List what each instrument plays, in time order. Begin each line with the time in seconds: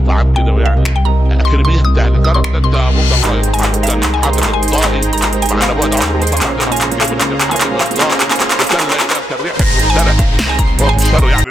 Already playing: detuned saw bass C2
0.05 felt piano C3 C4 G4 A#4 D#5
0.35 felt piano C3 C4 G4 A#4 D#5, synth pluck G5
0.55 felt piano C3 C4 G4 A#4 D#5
0.66 synth pluck F5
0.75 felt piano C3 C4 G4 A#4 D#5
0.85 finger snap
0.96 synth pluck G5
1.04 felt piano C3 C4 G4 A#4 D#5, synth pluck A#5
1.35 felt piano C3 C4 G4 A#4 D#5
1.45 synth pluck C6
1.64 felt piano C3 C4 G4 A#4 D#5, synth pluck C6
1.85 synth pluck D#6
1.94 felt piano C3 C4 G4 A#4 D#5
2.14 felt piano C3 C4 G4 A#4 D#5
2.24 synth pluck D#6
2.34 felt piano C3 C4 G4 A#4 D#5, synth pluck C6
2.44 synth pluck C6, finger snap, reverse cymbal
2.63 felt piano C3 C4 G4 A#4 D#5, synth pluck C6
2.74 synth pluck C6
2.94 felt piano C3 C4 G4 A#4 D#5
3.23 detuned saw bass G#1, felt piano G#3 D#4 G4 A#4 C5, supersaw synth D#4 G#4 C5 G5 A#5, clap, closed hi-hat, riser
3.43 closed hi-hat
3.53 felt piano G#3 D#4 G4 A#4 C5, supersaw synth D#4 G#4 C5 G5 A#5, synth pluck G#5, closed hi-hat
3.59 closed hi-hat
3.63 clap, closed hi-hat
3.73 felt piano G#3 D#4 G4 A#4 C5, closed hi-hat
3.83 synth pluck F5, closed hi-hat
3.87 closed hi-hat
3.90 felt piano G#3 D#4 G4, closed hi-hat
3.94 felt piano A#4 C5
4.03 detuned saw bass C2, clap, closed hi-hat
4.14 synth pluck G#5
4.22 felt piano G#3 D#4 G4 A#4 C5, supersaw synth D#4 G#4 C5 G5 C6, synth pluck A#5, closed hi-hat
4.33 closed hi-hat
4.38 closed hi-hat
4.43 detuned saw bass G#1, clap, closed hi-hat
4.52 felt piano G#3 D#4 G4 A#4 C5, synth pluck G#5
4.63 closed hi-hat
4.68 closed hi-hat
4.73 closed hi-hat
4.78 felt piano G#3, closed hi-hat
4.82 felt piano D#4 G4 A#4 C5, supersaw synth D#4 G#4 C5 G5 A#5, clap, closed hi-hat
5.03 detuned saw bass G#1, closed hi-hat
5.12 felt piano G#3 D#4 G4 A#4 C5, supersaw synth D#4 G#4 C5 G5 A#5, synth pluck A#5, closed hi-hat
5.18 closed hi-hat
5.22 synth pluck A#5, clap, closed hi-hat
5.32 felt piano G#3 D#4 G4 A#4 C5, closed hi-hat
5.42 synth pluck G#5, closed hi-hat
5.46 closed hi-hat
5.49 felt piano G#3 D#4 G4, closed hi-hat
5.53 felt piano A#4 C5
5.62 synth pluck F5, clap, closed hi-hat
5.81 felt piano G#3 D#4 G4 A#4 C5, closed hi-hat
5.92 detuned saw bass G#1, closed hi-hat
5.97 closed hi-hat
6.02 detuned saw bass D#2, clap, closed hi-hat
6.11 felt piano G#3 D#4 G4 A#4 C5
6.22 supersaw synth D#4 G#4 C5 G5 C6, closed hi-hat
6.27 closed hi-hat
6.32 closed hi-hat
6.37 felt piano A#3, closed hi-hat
6.41 detuned saw bass A#1, supersaw synth C#4 C5 F5 A#5, felt piano F4 G#4 C5 C#5, clap, closed hi-hat
6.61 clap, closed hi-hat
6.71 felt piano A#3 F4 G#4 C5 C#5, supersaw synth C#4 G#4 C5 F5 A#5, synth pluck G#5, closed hi-hat
6.76 closed hi-hat
6.81 clap, closed hi-hat
6.91 felt piano A#3 F4 G#4 C5 C#5, closed hi-hat
7.01 synth pluck F5, clap, closed hi-hat
7.04 closed hi-hat
7.08 felt piano A#3 F4 G#4, closed hi-hat
7.12 felt piano C5 C#5
7.20 detuned saw bass C#2, felt piano A#3 F4 G#4 C5 C#5, supersaw synth C#4 G#4 C5 F5 A#5, clap, closed hi-hat
7.41 clap, closed hi-hat
7.50 felt piano A#3 F4 G#4 C5 C#5, supersaw synth C#4 G#4 C5 F5 A#5, synth pluck G#5, closed hi-hat
7.56 closed hi-hat
7.61 detuned saw bass A#1, clap, closed hi-hat
7.70 felt piano A#3 F4 G#4 C5 C#5
7.81 synth pluck F5, clap, closed hi-hat
7.86 closed hi-hat
7.90 felt piano A#3 F4 G#4 C5 C#5, closed hi-hat
7.96 felt piano A#3, closed hi-hat
8.00 supersaw synth C#4 G#4 C5 F5 A#5, felt piano F4 G#4 C5 C#5, clap, closed hi-hat
8.11 clap
8.20 detuned saw bass A#1, clap, closed hi-hat
8.30 felt piano A#3 F4 G#4 C5 C#5, supersaw synth C#4 G#4 C5 F5 A#5, synth pluck G#5, clap, closed hi-hat
8.36 felt piano A#3, closed hi-hat
8.40 supersaw synth C#4 G#4 C5 F5 A#5, felt piano F4 G#4 C5, clap, closed hi-hat
8.51 clap, closed hi-hat
8.60 clap, closed hi-hat
8.64 closed hi-hat
8.67 felt piano A#3 F4 G#4, supersaw synth C#4 G#4 C5 F5 A#5, synth pluck G#5, clap, closed hi-hat
8.71 felt piano C5 C#5
8.79 felt piano A#3 F4 C5 C#5, supersaw synth C#4 G#4 C5 F5 A#5, synth pluck G#5, clap, closed hi-hat
8.90 clap
8.99 felt piano A#3 F4 G#4 C5 C#5, supersaw synth C#4 G#4 C5 F5 A#5, synth pluck G#5, clap, closed hi-hat
9.10 detuned saw bass A#1, clap, closed hi-hat
9.15 closed hi-hat
9.59 detuned saw bass G#1, supersaw synth D#4 G#4 C5 G5 A#5, digital synth lead A#5, kick, closed hi-hat, crash, downlifter
9.79 closed hi-hat
9.90 supersaw synth D#4 G#4 C5 G5 A#5, synth pluck G#5, digital synth lead A#5
9.99 closed hi-hat
10.19 synth pluck F5, kick, closed hi-hat
10.39 detuned saw bass C2, snare, closed hi-hat
10.49 synth pluck G#5
10.59 supersaw synth D#4 G#4 C5 G5 C6, synth pluck A#5, digital synth lead C6, kick, closed hi-hat
10.79 detuned saw bass G#1, closed hi-hat
10.89 synth pluck G#5
10.99 closed hi-hat, open hi-hat
11.05 closed hi-hat
11.18 supersaw synth D#4 G#4 C5, digital synth lead A#5, kick, closed hi-hat
11.38 detuned saw bass G#1, closed hi-hat